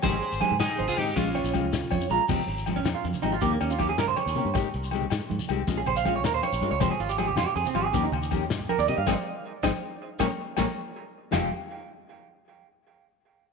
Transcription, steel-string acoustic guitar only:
\new Staff \with { instrumentName = "Steel-string acoustic guitar" } { \time 12/8 \key f \minor \tempo 4. = 106 <ees aes c' g'>8 r8 <ees aes c' g'>8 r4 <ees aes c' g'>8 <aes f'>8 r8 <aes des' f'>8 r4 <aes des' f'>8 | <f aes c' g'>8 r8 <f aes c' g'>8 r4 <f aes c' g'>8 <ees bes des' g'>8 r8 <ees bes des' g'>8 r4 <ees bes des' g'>8 | <ees aes g'>8 r8 <ees aes c' g'>8 r4 <ees aes c' g'>8 <aes des' f'>8 r8 <aes des' f'>8 r4 <aes des' f'>8 | <f aes c' g'>8 r8 <f aes c' g'>8 r4 <f aes c' g'>8 <ees bes des' g'>8 r8 <ees bes des' g'>8 r4 <ees bes des' g'>8 |
<aes c' ees'>8 r4 <aes c' ees'>8 r4 <aes bes des'>8 r8 <aes bes des'>8 r4. | <f aes c' g'>8 r1 r4. | }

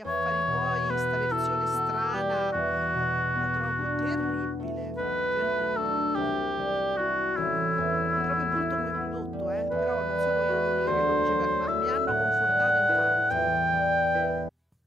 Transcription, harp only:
\new Staff \with { instrumentName = "Harp" } { \time 6/8 \key e \minor \tempo 4. = 50 e,8 b,8 b8 e'8 b8 g8 | e,8 b,8 b8 d'8 b8 a8 | b,,8 a8 <d' fis'>8 c,8 g8 <e' fis'>8 | a,,8 e,8 b8 e'8 b8 g8 |
e,8 g8 <e' fis'>8 d,8 fis8 <e' a'>8 | a,8 g8 <e' b'>8 e,8 g8 <e' b'>8 | }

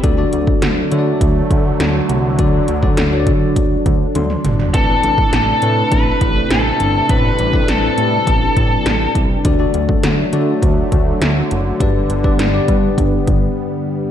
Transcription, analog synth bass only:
\new Staff \with { instrumentName = "Analog synth bass" } { \clef bass \time 4/4 \key d \mixolydian \tempo 4 = 102 d,8 d,8 d,8 d8 d,8 d,8 d,8 c,8 | d,8 d,8 d,8 d8 d,8 d,8 d,8 g,,8 | a,,8 a,,8 a,,8 a,8 a,,8 a,,8 a,,8 g,,8 | a,,8 a,,8 a,,8 a,8 a,,8 a,,8 a,,8 c,8 |
d,8 d,8 d,8 d8 d,8 d,8 d,8 fis,,8 | g,,8 g,,8 g,,8 g,8 g,,8 g,,8 r4 | }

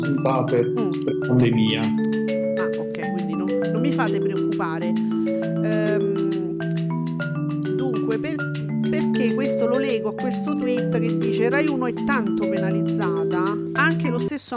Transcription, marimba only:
\new Staff \with { instrumentName = "Marimba" } { \time 12/8 \key a \mixolydian \tempo 4. = 134 << { e'8 d'4. fis'4. fis'4. r8 d'8~ | d'8 a'8 a'4 cis''4. r2 b'8~ | b'8 e'8 e'4 g'4. r2 cis''8~ | cis''8 e'8 e'4 g'4. r2 r8 |
r8 d'8 d'4 fis'4. r2 fis'8~ | fis'8 a'8 a'4 cis''4. r2 b'8~ | b'8 e'8 e'4 g'4. r2 cis''8~ | cis''8 e'8 e'4 g'4. r2 g'8 | } \\ { d4 r8 fis'4 d'4 r8 d4 a4 | a4 r8 cis''4 a'8 r4 g4 d'4 | e4 r8 g'4 e'8 r4 a4 e'4 | e4 r8 g'4 e'4 r8 e4 b4 |
d4 r8 fis'4 d'4 r8 d4 a4 | a4 r8 cis''4 a'8 r4 g4 d'4 | e4 r8 g'4 e'8 r4 a4 e'4 | e4 r8 g'4 e'4 r8 e4 b4 | } >> }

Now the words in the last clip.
puntate mm. per pandemia. Ah, ok, quindi non, non mi fate preoccupare. Ehm, Dunque, per, perché questo lo leggo a questo tweet che dice Rai 1 è tanto penalizzata, anche lo stesso